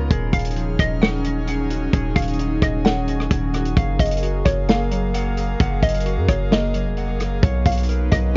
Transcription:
Already playing: C#3 B3 D#4 F4
0.10 D#1 D#3 F#3 C#4 D#4 G#4 F6, kick, closed hi-hat
0.33 D#1 F5, kick, closed hi-hat
0.39 closed hi-hat
0.45 closed hi-hat
0.51 closed hi-hat
0.56 F3, closed hi-hat
0.79 D#1 D#5, kick, cross-stick, closed hi-hat
1.02 C#4 F#5, snare
1.25 D#3, closed hi-hat
1.48 G#4, closed hi-hat
1.70 F#4, closed hi-hat
1.93 D#1 F#4 G#4, kick, closed hi-hat
2.16 D#1 F5, kick, closed hi-hat
2.22 closed hi-hat
2.28 closed hi-hat
2.34 closed hi-hat
2.39 D#4, closed hi-hat
2.62 D#1 D#5, kick, cross-stick, closed hi-hat
2.85 C#4 F#5, snare
3.08 D#3, closed hi-hat
3.20 cross-stick
3.31 D#1 G#4, kick, closed hi-hat
3.54 F#4, cross-stick, closed hi-hat
3.65 closed hi-hat
3.77 F#1 F#3 A#3 G#4 A#4 F5, kick, closed hi-hat
3.99 F#1 D#5, kick, closed hi-hat
4.05 closed hi-hat
4.11 closed hi-hat
4.17 closed hi-hat
4.23 F#4, closed hi-hat
4.45 F#1 C#5, kick, cross-stick, closed hi-hat
4.69 A#3 F5, snare
4.91 F#3, closed hi-hat
5.14 F#5, closed hi-hat
5.37 G#4, closed hi-hat
5.60 F#1 F#5, kick, closed hi-hat
5.83 F#1 D#5, kick, closed hi-hat
5.89 closed hi-hat
5.95 closed hi-hat
6.00 closed hi-hat
6.06 F#4, closed hi-hat
6.17 F#2
6.29 F#1 C#5, kick, cross-stick, closed hi-hat
6.51 A#3 D#5, snare
6.74 F#3, closed hi-hat
6.86 F1
6.97 F#5, closed hi-hat
7.15 F#1
7.20 G#4, cross-stick, closed hi-hat
7.43 B1 F#3 B3 C#4 D#4 A#4 C#5 D#5, kick, closed hi-hat
7.66 B1 F5, kick, closed hi-hat
7.72 closed hi-hat
7.78 closed hi-hat
7.83 closed hi-hat
7.89 A#4, closed hi-hat
8.11 B1 D#5, kick, cross-stick, closed hi-hat

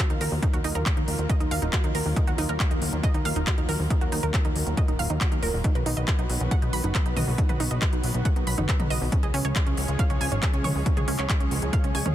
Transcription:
Already playing: D#3 F#3 A#3 F4 A#4
0.10 D#2 D#4, closed hi-hat
0.21 D#2 A#4, open hi-hat
0.32 D#2
0.43 D#4, kick, closed hi-hat
0.53 D#2 F#4, closed hi-hat
0.64 D#2 D#4, open hi-hat
0.75 D#2 A#4, closed hi-hat
0.86 kick, clap, closed hi-hat
0.97 D#2 D#4, closed hi-hat
1.08 D#2, open hi-hat
1.19 D#2, closed hi-hat
1.29 D#5, kick, closed hi-hat
1.40 D#2 D#4, closed hi-hat
1.51 D#2 F5, open hi-hat
1.62 D#1 D#4, closed hi-hat
1.73 F#4, kick, clap, closed hi-hat
1.84 D#2 D#4, closed hi-hat
1.95 D#2 A#4, open hi-hat
2.06 D#2
2.16 D#4, kick, closed hi-hat
2.27 D#2 F#4, closed hi-hat
2.38 D#2 D#4, open hi-hat
2.49 D#2 A#4, closed hi-hat
2.60 kick, clap, closed hi-hat
2.71 D#2 D#4, closed hi-hat
2.82 D#2, open hi-hat
2.92 D#2, closed hi-hat
3.03 D#5, kick, closed hi-hat
3.14 D#2 D#4, closed hi-hat
3.25 D#2 F5, open hi-hat
3.36 D#1 D#4, closed hi-hat
3.47 F#4, kick, clap, closed hi-hat
3.58 D#2 D#4, closed hi-hat
3.69 D#2 A#4, open hi-hat
3.80 D#2
3.90 D#4, kick, closed hi-hat
4.01 D#2 F#4, closed hi-hat
4.12 D#2 D#4, open hi-hat
4.23 D#2 A#4, closed hi-hat
4.34 kick, clap, closed hi-hat
4.45 D#2 D#4, closed hi-hat
4.56 D#2, open hi-hat
4.67 D#2, closed hi-hat
4.77 D#5, kick, closed hi-hat
4.88 D#1 D#4, closed hi-hat
4.99 D#1 F5, open hi-hat
5.10 D#2 D#4, closed hi-hat
5.21 F#4, kick, clap, closed hi-hat
5.32 D#2 D#4, closed hi-hat
5.43 D#1 A#4, open hi-hat
5.54 D#1
5.64 B3 D#4 F#4 B4, kick, closed hi-hat
5.75 B1 B4, closed hi-hat
5.86 B1 D#4, open hi-hat
5.97 B1 D#5, closed hi-hat
6.08 kick, clap, closed hi-hat
6.19 B1 D#4, closed hi-hat
6.30 B1, open hi-hat
6.40 B1, closed hi-hat
6.51 F#5, kick, closed hi-hat
6.62 B1 D#4, closed hi-hat
6.73 B1 B5, open hi-hat
6.84 F#1 D#4, closed hi-hat
6.95 B4, kick, clap, closed hi-hat
7.06 B1 D#4, closed hi-hat
7.17 B1 D#5, open hi-hat, mid tom
7.27 B1
7.38 D#4, kick, closed hi-hat
7.49 B1 B4, closed hi-hat, mid tom
7.60 B1 D#4, open hi-hat
7.71 B1 D#5, closed hi-hat
7.82 kick, clap, closed hi-hat
7.93 B1 D#4, closed hi-hat
8.03 B1, open hi-hat
8.14 B1, closed hi-hat
8.25 F#5, kick, closed hi-hat
8.36 B1 D#4, closed hi-hat
8.47 B1 B5, open hi-hat
8.58 F#1 D#4, closed hi-hat, mid tom
8.69 B4, kick, clap, closed hi-hat
8.80 B1 D#4, closed hi-hat, mid tom
8.90 B1 D#5, open hi-hat
9.01 B1
9.12 F3 G#3 C#4 G#4 C#5, kick, closed hi-hat
9.23 C#2 G#4, closed hi-hat
9.34 C#2 C#4, open hi-hat
9.45 C#2 C#5, closed hi-hat
9.56 kick, clap, closed hi-hat
9.66 C#2 C#4, closed hi-hat
9.77 C#2, open hi-hat
9.88 C#2, closed hi-hat
9.99 F5, kick, closed hi-hat
10.10 C#2 C#4, closed hi-hat
10.21 C#2 G#5, open hi-hat
10.32 G#1 C#4, closed hi-hat
10.43 G#4, kick, clap, closed hi-hat
10.53 C#2 C#4, closed hi-hat
10.64 C#2 C#5, open hi-hat, mid tom
10.75 C#2
10.86 C#4, kick, closed hi-hat
10.97 C#2 G#4, closed hi-hat, mid tom
11.08 C#2 C#4, open hi-hat
11.19 C#2 C#5, clap, closed hi-hat
11.30 kick, clap, closed hi-hat
11.40 C#2 C#4, closed hi-hat
11.51 C#2, open hi-hat
11.62 C#2, closed hi-hat
11.73 F5, kick, closed hi-hat
11.84 C#2 C#4, closed hi-hat
11.95 C#2 G#5, open hi-hat
12.06 D#2 C#4, closed hi-hat, mid tom

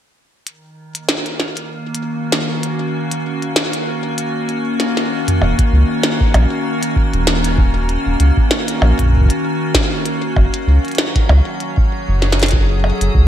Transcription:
0.47 D#3, closed hi-hat
0.92 A#3, closed hi-hat
1.09 snare
1.26 closed hi-hat
1.40 snare
1.57 closed hi-hat
1.76 C#4
1.84 F#4
1.95 closed hi-hat
2.32 snare, closed hi-hat
2.63 closed hi-hat
3.12 closed hi-hat
3.42 closed hi-hat
3.56 snare
3.73 closed hi-hat
4.18 closed hi-hat
4.49 closed hi-hat
4.80 snare, closed hi-hat
4.97 snare
5.28 closed hi-hat, mid tom
5.42 D#1, percussion blips
5.59 kick, closed hi-hat
5.73 C#2
6.03 snare, closed hi-hat
6.21 kick
6.34 A#1, closed hi-hat, percussion blips
6.83 closed hi-hat
6.96 kick
7.13 D#1, closed hi-hat
7.27 snare
7.44 closed hi-hat
7.58 kick
7.89 closed hi-hat
8.06 D#1
8.20 C#2, closed hi-hat
8.37 kick
8.51 snare
8.68 closed hi-hat
8.82 A#1, percussion blips
8.99 kick, closed hi-hat
9.02 kick
9.06 kick
9.09 kick
9.13 kick
9.17 kick
9.21 kick
9.26 kick
9.30 closed hi-hat
9.75 kick, snare, closed hi-hat
10.06 closed hi-hat
10.36 F#1 F#3, kick, percussion blips
10.54 closed hi-hat
10.67 C#2
10.85 closed hi-hat
10.88 closed hi-hat
10.92 closed hi-hat
10.95 snare, closed hi-hat
11.16 kick, closed hi-hat
11.29 C#2, percussion blips
11.60 closed hi-hat
11.75 G#4, kick
12.09 F#1
12.22 snare
12.32 snare
12.39 A4, closed hi-hat
12.42 snare, closed hi-hat
12.46 closed hi-hat
12.48 closed hi-hat
12.51 kick, closed hi-hat
12.84 percussion blips
13.01 F#1, closed hi-hat
13.15 C#2, kick

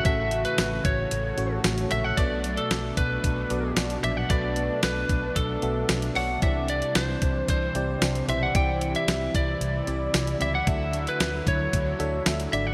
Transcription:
Already playing: C#3 A3 C#4 F#4 A4 E5
0.05 A1 A2 E3 A3 C#4 F#4 A4 E5 F#5, kick, closed hi-hat
0.31 E3 A3, closed hi-hat
0.45 B4, closed hi-hat
0.58 A1, snare, closed hi-hat, tambourine
0.85 A1 C#5, kick, closed hi-hat
1.10 A1 A2 E3, closed hi-hat
1.16 A3
1.37 A1 C#4 F#4 A4 C#5, closed hi-hat
1.64 A1, snare, closed hi-hat, tambourine
1.78 closed hi-hat
1.91 A#1 C#4 F#4 A4 E5, closed hi-hat
2.05 F#5
2.17 B1 B2 F#3 B3 D4 F#4 A4 D5, kick, closed hi-hat
2.43 F#3 B3, closed hi-hat
2.57 A4, closed hi-hat
2.71 B1, snare, closed hi-hat, tambourine
2.97 B1 B4, kick, closed hi-hat
3.23 B1 B2 F#3, kick, closed hi-hat
3.29 B3
3.50 B1 B3 F#4 A4 D5, closed hi-hat
3.76 B1, snare, closed hi-hat, tambourine
3.90 closed hi-hat
4.03 A#1 B3 F#4 A4 D5 E5, closed hi-hat
4.17 F#5
4.29 B1 B2 F#3 B3 F#4 A4 B4 D5, kick, closed hi-hat
4.56 F#3 B3, closed hi-hat
4.83 B1 B4, snare, closed hi-hat, tambourine
5.09 B1, kick, closed hi-hat
5.34 B1 B2 F#3 A4, kick, closed hi-hat
5.40 B3
5.62 B1 B3 F#4 A4 E5, closed hi-hat
5.89 B1, snare, closed hi-hat, tambourine
6.02 closed hi-hat
6.15 B1 B3 F#4 A4 C#5 F#5, open hi-hat
6.42 C2 C3 E3 G3 C4 E4 G4 D5 E5, kick, closed hi-hat
6.68 G3 C4 D5, closed hi-hat
6.82 closed hi-hat
6.95 C2 C5, snare, closed hi-hat, tambourine
7.22 C2, kick, closed hi-hat
7.47 C2 C3 G3 C5, kick, closed hi-hat
7.53 C4
7.75 C2 C4 E4 G4 D5, closed hi-hat
8.02 C2, snare, closed hi-hat, tambourine
8.15 closed hi-hat
8.28 B1 C4 E4 G4 C5 E5, closed hi-hat
8.43 F#5
8.54 C2 C3 G3 C4 E4 G4 D5 G5, kick, closed hi-hat
8.80 G3 C4, closed hi-hat
8.95 E5, closed hi-hat
9.08 C2, snare, closed hi-hat, tambourine
9.34 C2 D5, kick, closed hi-hat
9.59 C2 C3 G3, closed hi-hat
9.65 C4
9.87 C2 C4 E4 G4 D5, closed hi-hat
10.14 C2, snare, closed hi-hat, tambourine
10.27 closed hi-hat
10.40 C#2 C4 E4 G4 D5 E5, closed hi-hat
10.55 F#5
10.66 D2 D3 F#3 A3 D4 F#4 A4 E5, kick, closed hi-hat
10.93 A3 D4, closed hi-hat
11.07 B4, closed hi-hat
11.20 D2, snare, closed hi-hat, tambourine
11.47 D2 C#5, kick, closed hi-hat
11.71 D2 D3 A3, kick, closed hi-hat
11.78 D4
11.99 D2 D4 F#4 A4 E5, closed hi-hat
12.26 D2, snare, closed hi-hat, tambourine
12.40 closed hi-hat
12.52 G#1 D4 F#4 A4 D5 E5, closed hi-hat
12.67 F#5

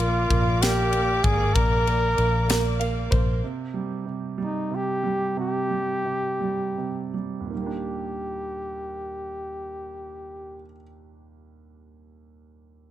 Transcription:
Already playing: A#1 F4 A#4 D5 F5 D6
0.00 A#3, ride
0.30 A#1 A#3, kick, ride
0.62 A#3 G4, snare, ride
0.93 A#3, ride
1.23 G#1 A#3 G#4, kick, ride
1.54 A#1 A#3 A#4, kick, ride
1.87 A#3, ride
2.17 A#1 A#3, ride
2.48 A#3, snare, ride
2.79 A#3 F5, ride
3.11 A#1 A#3 C5, kick, ride
3.44 C3
3.74 G3
4.06 C3
4.38 G3
4.43 D#4
4.71 C3
4.75 G4
5.04 G3
5.37 C3 G4
5.71 G3
6.05 C3
6.41 G3
6.78 C3
7.14 G3
7.40 D#2
7.46 A#2
7.51 D#3 G4
7.56 G3
7.61 A#3
7.66 D4

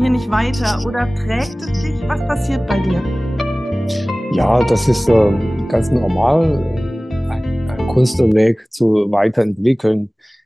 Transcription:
Already playing: G1 G2 A#3 D4 F4 A#4 A5
0.32 G1 A#3
0.66 D4
0.99 G1 A#3
1.33 F3
1.67 G1 A#3
2.01 G1 F3 A4 D5
2.20 C5 F5
2.36 B1 D4
2.55 A4 D5
2.69 C2 C3 A#3 D4 E4 G4 A#4
2.90 C5
3.05 C2 A#3
3.38 E4 D5
3.72 G2 A#3
4.07 G3 C5
4.39 C2 A#3
4.61 A#4
4.74 G1 G3
5.06 F1 F3 A3 C4 E4 G4 A4
5.41 F3
5.75 F1 E4
6.10 A4
6.43 F1 E4
6.77 C4
7.11 F1 E4
7.44 F1 C4
7.77 E1 A3 C4 E4 G4 A4
8.14 F2 A4

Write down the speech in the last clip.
hier nicht weiter? Oder trägt es dich? Was passiert bei dir? Ja, das ist äh, ganz normal, äh, ein, ein Kunstwerk zu weiterentwickeln.